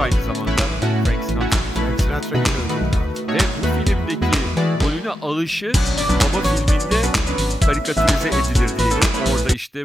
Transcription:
Already playing: ambient pad B3
0.12 fm bass A1, ambient pad C#3 A3 E4, synth keys A3 C#4 E4 B4, kick, closed hi-hat
0.35 closed hi-hat
0.47 fm bass A1, synth keys A3 C#4 E4 B4
0.58 kick, snare, clap, closed hi-hat
0.70 fm bass A1
0.82 fm bass A2, synth keys A3 C#4 E4 F#4, closed hi-hat
1.05 synth keys A3 C#4 E4 B4, kick, closed hi-hat
1.29 fm bass A1, closed hi-hat
1.40 synth keys A3 C#4 E4 F#4
1.52 fm bass A1, kick, snare, clap, closed hi-hat
1.75 fm bass A#1, synth keys A3 C#4 E4 B4, closed hi-hat
1.99 fm bass B1, ambient pad D#3 A3 F#4, synth keys A3 D#4 F#4 B4, kick, closed hi-hat
2.23 closed hi-hat
2.34 fm bass B2, synth keys A3 D#4 F#4 B4
2.46 kick, snare, clap, closed hi-hat
2.58 fm bass D#2
2.69 synth keys A3 D#4 F#4 B4, closed hi-hat
2.81 fm bass B1
2.93 fm bass D2, synth keys A3 D#4 F#4 B4, kick, closed hi-hat
3.16 closed hi-hat
3.28 synth keys A3 D#4 F#4 C#5
3.40 kick, snare, clap, closed hi-hat
3.63 fm bass D#2, synth keys A3 D#4 F#4 B4, closed hi-hat
3.87 fm bass E2, ambient pad E3 G#3, synth keys G#3 E4 F#4 B4, kick, closed hi-hat
4.10 closed hi-hat
4.22 fm bass E2, synth keys G#3 E4 F#4 B4
4.33 kick, snare, clap, closed hi-hat
4.45 fm bass E2
4.57 fm bass E3, synth keys G#3 E4 F#4 D5, closed hi-hat
4.80 kick, snare
5.74 fm bass B1, synth keys F#3 B3 C#4 D4 B4, kick, closed hi-hat, crash, impact, shaker
5.86 shaker
5.98 analog synth lead D5, open hi-hat, shaker
6.09 fm bass B1, synth keys F#3 B3 C#4 D4 B4, shaker
6.21 kick, snare, clap, closed hi-hat, shaker
6.33 synth keys F#3 B3 C#4 D4 B4, shaker
6.44 fm bass A1, analog synth lead C#5, open hi-hat, shaker
6.56 shaker
6.68 synth keys F#3 B3 C#4 D4 B4, analog synth lead D5, kick, closed hi-hat, shaker
6.80 shaker
6.91 fm bass B1, analog synth lead C#5, open hi-hat, shaker
7.03 synth keys F#3 B3 C#4 D4 B4, shaker
7.15 fm bass C#2, kick, snare, clap, closed hi-hat, shaker
7.26 synth keys F#3 B3 C#4 D4 B4, shaker
7.38 fm bass G#1, open hi-hat, shaker
7.50 shaker
7.61 fm bass A1, synth keys A3 B3 C#4 E4 B4, analog synth lead E5, kick, closed hi-hat, shaker
7.73 shaker
7.85 open hi-hat, shaker
7.97 fm bass A1, synth keys A3 B3 C#4 E4 B4, analog synth lead E5, shaker
8.08 kick, snare, clap, closed hi-hat, shaker
8.20 synth keys A3 B3 C#4 E4 B4, shaker
8.32 fm bass B1, analog synth lead C#5, open hi-hat, shaker
8.44 shaker
8.55 synth keys A3 B3 C#4 E4 F#4, kick, closed hi-hat, shaker
8.67 shaker
8.79 fm bass A1, analog synth lead B4, open hi-hat, shaker
8.90 synth keys A3 B3 C#4 E4 A4, shaker
9.02 kick, snare, clap, closed hi-hat, shaker
9.14 synth keys A3 B3 C#4 E4 B4, shaker
9.26 fm bass A#1, open hi-hat, shaker
9.38 shaker
9.49 fm bass B1, synth keys A3 B3 D#4 F#4 B4, kick, closed hi-hat, shaker

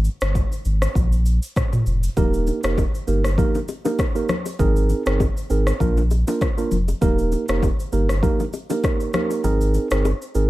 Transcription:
0.04 shaker
0.21 sub bass G1, cross-stick, shaker
0.35 kick, shaker
0.52 shaker
0.65 sub bass G#1, shaker
0.82 cross-stick, shaker
0.95 sub bass A#1, kick, shaker
1.12 shaker
1.26 shaker
1.43 shaker
1.56 kick, cross-stick, mid tom, shaker
1.73 mid tom, shaker
1.86 sub bass F1, shaker
2.03 shaker
2.17 sub bass D#1, tine electric piano A#3 D#4 G4 A#4, kick, low conga, shaker
2.34 shaker
2.47 low bongo, shaker
2.64 sub bass F1, tine electric piano A#3 D#4 G4 A#4, cross-stick, shaker
2.78 kick, high bongo, shaker
2.95 shaker
3.07 sub bass G1, tine electric piano A#3 D#4 G4 A#4, shaker
3.24 cross-stick, shaker
3.38 tine electric piano A#3 D#4 G4 A#4, kick, low conga, shaker
3.55 low bongo, shaker
3.68 high bongo, shaker
3.85 tine electric piano A#3 D#4 G4 A#4, low bongo, shaker
3.99 kick, cross-stick, high bongo, shaker
4.15 tine electric piano A#3 D#4 G4 A#4, shaker
4.29 cross-stick, low conga, shaker
4.46 high bongo, shaker
4.59 sub bass G#1, tine electric piano C4 D#4 G#4 A#4, kick, low conga, shaker
4.76 shaker
4.89 low bongo, shaker
5.06 sub bass G1, tine electric piano C4 D#4 G#4 A#4, cross-stick, shaker
5.20 kick, high bongo, shaker
5.37 shaker
5.50 sub bass G#1, tine electric piano C4 D#4 G#4 A#4, shaker
5.67 cross-stick, shaker
5.80 sub bass A#1, tine electric piano A#3 D4 F4 A#4, kick, low conga, shaker
5.97 low bongo, shaker
6.11 high bongo, shaker
6.27 tine electric piano A#3 D4 F4 A#4, low bongo, shaker
6.41 kick, cross-stick, high bongo, shaker
6.58 tine electric piano A#3 D4 F4 A#4, shaker
6.71 sub bass F1, low conga, shaker
6.88 high bongo, shaker
7.01 sub bass D#1, tine electric piano A#3 D#4 G4 A#4, kick, low conga, shaker
7.19 shaker
7.32 low bongo, shaker
7.48 sub bass F1, tine electric piano A#3 D#4 G4 A#4, cross-stick, shaker
7.63 kick, high bongo, shaker
7.80 shaker
7.92 sub bass G1, tine electric piano A#3 D#4 G4 A#4, shaker
8.09 cross-stick, shaker
8.23 tine electric piano A#3 D#4 G4 A#4, kick, low conga, shaker
8.40 low bongo, shaker
8.53 high bongo, shaker
8.70 tine electric piano A#3 D#4 G4 A#4, low bongo, shaker
8.84 kick, cross-stick, high bongo, shaker
9.00 shaker
9.14 tine electric piano A#3 D#4 G4 A#4, cross-stick, low conga, shaker
9.31 high bongo, shaker
9.44 sub bass G#1, tine electric piano C4 D#4 G#4 A#4, low conga, shaker
9.61 shaker
9.74 low bongo, shaker
9.91 sub bass G1, tine electric piano C4 D#4 G#4 A#4, cross-stick, shaker
10.05 high bongo, shaker
10.22 shaker
10.35 sub bass G#1, tine electric piano C4 D#4 G#4 A#4, shaker

